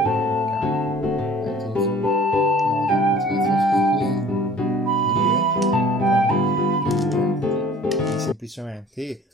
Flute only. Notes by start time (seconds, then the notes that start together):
0.05 A5
2.03 A5
2.88 G5
3.16 F#5
3.44 G5
4.86 B5
5.73 A5
5.99 G5
6.29 B5